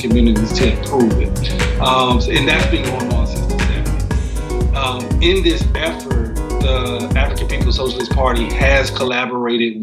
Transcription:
Already playing: analog synth pad D#4
0.00 closed hi-hat, shaker
0.11 analog synth bass G#1, analog synth pad C#3 B3, nylon-string guitar G#3, kalimba B4, kick, closed hi-hat, muted conga, shaker
0.25 shaker
0.36 nylon-string guitar D#3, tonewheel organ F#3 C#4 D#4 B4, cross-stick, open hi-hat, mid tom, shaker
0.50 analog synth bass G#1, nylon-string guitar F#4, closed hi-hat, muted conga, high conga, shaker
0.61 nylon-string guitar G#3, kalimba C#5, kick, clap, closed hi-hat, shaker
0.75 analog synth bass G#2, nylon-string guitar F#3, shaker
0.86 open hi-hat, shaker
0.99 tonewheel organ F#3 C#4 D#4 D#5, nylon-string guitar B3, cross-stick, closed hi-hat, muted conga, shaker
1.10 analog synth bass D#1, nylon-string guitar D#4, kalimba B4, kick, closed hi-hat, low conga, shaker
1.25 high conga, shaker
1.35 analog synth bass G#1, open hi-hat, mid tom, muted conga, low conga, shaker
1.50 nylon-string guitar F#3, closed hi-hat, high conga, shaker
1.60 nylon-string guitar G#3, kalimba B4, kick, cross-stick, clap, closed hi-hat, low conga, shaker
1.74 analog synth bass G#1, nylon-string guitar G#3, mid tom, muted conga, high conga, shaker
1.86 tonewheel organ F#3 C#4 D#4 G#4, nylon-string guitar B3, open hi-hat, shaker
2.00 closed hi-hat, shaker
2.11 analog synth bass G#1, nylon-string guitar G#3, kalimba B4, kick, closed hi-hat, muted conga, shaker
2.25 shaker
2.36 nylon-string guitar D#3, tonewheel organ F#3 C#4 D#4 B4, cross-stick, open hi-hat, mid tom, shaker
2.50 analog synth bass G#1, nylon-string guitar F#4, closed hi-hat, muted conga, high conga, shaker
2.60 nylon-string guitar G#3, kalimba C#5, kick, clap, closed hi-hat, shaker
2.75 analog synth bass G#2, nylon-string guitar F#3, shaker
2.86 clap, open hi-hat, low conga, shaker
3.00 tonewheel organ F#3 C#4 D#4 B4, nylon-string guitar B3, cross-stick, closed hi-hat, muted conga, shaker
3.11 analog synth bass D#1, nylon-string guitar D#4, kalimba D#5, kick, closed hi-hat, high conga, shaker
3.25 shaker
3.36 analog synth bass G#1, open hi-hat, mid tom, high tom, muted conga, high conga, shaker
3.49 tonewheel organ F#3 C#4 D#4 B4, nylon-string guitar G#4, closed hi-hat, high conga, shaker
3.61 nylon-string guitar G#3, kick, cross-stick, clap, closed hi-hat, mid tom, high conga, low conga, shaker
3.75 analog synth bass G#1, nylon-string guitar D#4, mid tom, muted conga, shaker
3.86 nylon-string guitar D#3, mid tom, open hi-hat, high conga, low conga, shaker
4.00 closed hi-hat, mid tom, shaker
4.11 analog synth bass G#1, nylon-string guitar G#3, kick, cross-stick, closed hi-hat, crash, shaker
4.25 shaker
4.36 nylon-string guitar D#3, tonewheel organ G#3 B3 D#4 B4, shaker
4.50 analog synth bass G#1, nylon-string guitar F#4, closed hi-hat, shaker
4.61 nylon-string guitar G#3, kick, closed hi-hat, shaker
4.75 analog synth bass G#2, nylon-string guitar F#3, shaker
4.86 shaker
5.00 tonewheel organ G#3 B3 D#4 D#5, nylon-string guitar B3, closed hi-hat, shaker
5.11 analog synth bass D#1, nylon-string guitar D#4, kick, closed hi-hat, shaker
5.25 shaker
5.36 analog synth bass G#1, shaker
5.50 nylon-string guitar F#3, closed hi-hat, shaker
5.61 nylon-string guitar G#3, kick, closed hi-hat, shaker
5.75 analog synth bass G#1, nylon-string guitar G#3, cross-stick, shaker
5.86 tonewheel organ G#3 B3 D#4 A#4, nylon-string guitar B3, shaker
6.00 closed hi-hat, shaker
6.11 analog synth bass G#1, nylon-string guitar G#3, kick, cross-stick, closed hi-hat, shaker
6.25 shaker
6.36 nylon-string guitar D#3, tonewheel organ G#3 B3 D#4 B4, shaker
6.50 analog synth bass G#1, nylon-string guitar F#4, closed hi-hat, shaker
6.61 nylon-string guitar G#3, kick, closed hi-hat, shaker
6.75 analog synth bass G#2, nylon-string guitar F#3, shaker
6.86 shaker
7.00 tonewheel organ G#3 B3 D#4 B4, nylon-string guitar B3, closed hi-hat, shaker
7.11 analog synth bass D#1, nylon-string guitar D#4, kick, closed hi-hat, shaker
7.25 shaker
7.36 analog synth bass G#1, shaker
7.50 nylon-string guitar F#3, tonewheel organ G#3 B3 D#4 B4, closed hi-hat, shaker
7.61 nylon-string guitar G#3, kick, closed hi-hat, shaker
7.75 analog synth bass G#1, nylon-string guitar G#3, shaker
7.86 nylon-string guitar B3, shaker
8.00 cross-stick, closed hi-hat, shaker
8.11 analog synth bass G#1, nylon-string guitar G#3, kick, cross-stick, closed hi-hat, shaker
8.25 shaker
8.36 nylon-string guitar D#3, tonewheel organ F#3 C#4 D#4 B4, shaker
8.50 analog synth bass G#1, nylon-string guitar F#4, closed hi-hat, shaker
8.61 nylon-string guitar G#3, kick, closed hi-hat, shaker
8.75 analog synth bass G#2, nylon-string guitar F#3, shaker
8.86 shaker
9.00 tonewheel organ F#3 C#4 D#4 D#5, nylon-string guitar B3, closed hi-hat, shaker

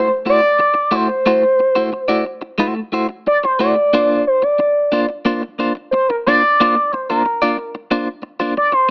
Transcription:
Already playing: analog synth lead C5
0.09 muted clean electric guitar stroke
0.25 clean electric guitar A3 E4 F#4 C5
0.30 analog synth lead D5
0.59 muted clean electric guitar stroke
0.74 muted clean electric guitar stroke
0.91 clean electric guitar A3 E4 F#4 C5, analog synth lead C5
1.09 muted clean electric guitar stroke
1.26 clean electric guitar A3 E4 F#4 C5
1.43 muted clean electric guitar stroke
1.59 muted clean electric guitar stroke
1.75 clean electric guitar A3 E4 F#4 C5
1.92 muted clean electric guitar stroke
2.08 clean electric guitar A3 E4 F#4 D5
2.25 muted clean electric guitar stroke
2.42 muted clean electric guitar stroke
2.58 clean electric guitar A3 E4 F#4 C5
2.75 muted clean electric guitar stroke
2.92 clean electric guitar A3 E4 F#4 C5
3.09 muted clean electric guitar stroke
3.27 analog synth lead D5, muted clean electric guitar stroke
3.44 analog synth lead C5, muted clean electric guitar stroke
3.59 clean electric guitar A3 E4 F#4 C5, analog synth lead D5
3.76 muted clean electric guitar stroke
3.93 clean electric guitar A#3 D4 F4 C5
4.27 analog synth lead C5
4.42 analog synth lead D5, muted clean electric guitar stroke
4.59 muted clean electric guitar stroke
4.92 clean electric guitar A#3 D4 F4 C5
5.10 muted clean electric guitar stroke
5.25 clean electric guitar A#3 D4 F4 C5
5.43 muted clean electric guitar stroke
5.59 clean electric guitar A#3 D4 F4 C5
5.75 muted clean electric guitar stroke
5.91 analog synth lead C5, muted clean electric guitar stroke
6.08 analog synth lead A#4, muted clean electric guitar stroke
6.26 clean electric guitar A#3 D4 F4 C5, analog synth lead D5
6.44 muted clean electric guitar stroke
6.60 clean electric guitar A#3 D4 F4 C5
6.76 muted clean electric guitar stroke
6.92 analog synth lead C5, muted clean electric guitar stroke
7.09 clean electric guitar A#3 D4 F4 C5, analog synth lead A#4
7.25 muted clean electric guitar stroke
7.42 clean electric guitar A#3 D4 F4 D5
7.58 muted clean electric guitar stroke
7.75 muted clean electric guitar stroke
7.91 clean electric guitar A#3 D4 F4 C5
8.22 muted clean electric guitar stroke
8.40 clean electric guitar A#3 D4 F4 C5
8.57 analog synth lead D5, muted clean electric guitar stroke
8.72 analog synth lead C5, muted clean electric guitar stroke

